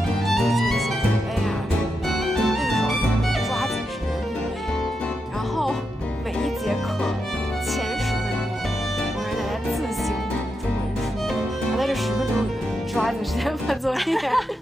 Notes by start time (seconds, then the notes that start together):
0.04 G2 D#3 G3 A#3 D4 G4 G5
0.24 A5
0.37 A#2 D#3 G3 A#3 D4 G4 A#5
0.58 B5
0.70 C#3 E3 G3 A3 C#4 E4 G4 A4 C#5 C#6
0.90 A3 C#4 G4 G5
1.03 A2 C#3 E3 G3 A3 C#4 E4 G4 A4 C#5
1.22 muted upright bass stroke
1.36 G2 C#3 E3 G3 A3 C#4 E4 G4 A4 C#5
1.55 muted upright bass stroke
1.70 E2 C#3 E3 G3 A3 C#4 E4 G4 A4 C#5
2.02 D2 D3 A3 C4 F#4 A4 F#5
2.22 C4 F#4 A4 G5, muted upright bass stroke
2.35 C2 D3 A3 C4 F#4 A4 A5
2.55 A#5
2.68 A#1 D3 A3 C4 F#4 A4 A5
2.89 D6
3.01 A1 D3 A3 C4 F#4 A4
3.23 F#5
3.34 G1 D3 F3 A#3 D4 G4 D5
3.68 D3 F3 A#3 D4 G4
3.88 C5
4.01 D2 D3 F3 A#3 D4 G4 C5
4.23 A#4
4.35 D3 F3 A#3 D4 G4
4.55 A4
4.67 D2 D3 A3 C4 F#4 A4
5.00 D3 A3 C4 F#4 A4
5.33 A1 D3 A3 C4 F#4 A4
5.67 D3 A3 C4 F#4 A4
5.99 C2 C3 G3 A#3 D#4 G4
6.23 A#4
6.33 C3 G3 A#3 D#4 G4 A#4
6.56 C5
6.65 G2 C3 G3 A#3 D#4 G4
6.88 D#5
6.99 C3 G3 A#3 D#4 G4 D#5
7.20 D5
7.32 D2 D3 A3 C4 F#4 A4
7.54 F#5
7.66 D3 A3 C4 F#4 A4
7.97 A1 D3 A3 C4 F#4 A4
8.31 D3 A3 C4 F#4 A4
8.53 F#5
8.64 G1 D3 F3 A#3 D4 G4 D5
8.97 D3 F3 A#3 D4 G4
9.17 C5
9.31 D2 D3 F3 A#3 D4 G4
9.50 A#4
9.64 D3 F3 A#3 D4 G4
9.83 A4
9.97 C2 C3 G3 A#3 D#4 G4
10.30 C3 G3 A#3 D#4 G4
10.62 G1 C3 G3 A#3 D#4 G4
10.96 C3 G3 A#3 D#4 G4
11.17 D#5
11.28 D2 D3 A3 C4 F#4 A4 C5
11.49 C5
11.61 D3 A3 C4 F#4 A4
11.82 D5
11.94 A1 D3 A3 C4 F#4 A4 C5
12.28 D3 A3 C4 F#4 A4
12.48 A#4
12.61 G1 D3 F3 A#3 D4 G4
12.94 D3 F3 A#3 D4 G4
13.27 D2 D3 F3 A#3 D4 G4
13.60 D3 F3 A#3 D4 G4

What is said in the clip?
就是做一些准备啊什么的。那个时候就会抓紧时间判作业，然后每一节课前十分钟，我让大家自行读中文书，然后在这十分钟里面抓紧时间判作业。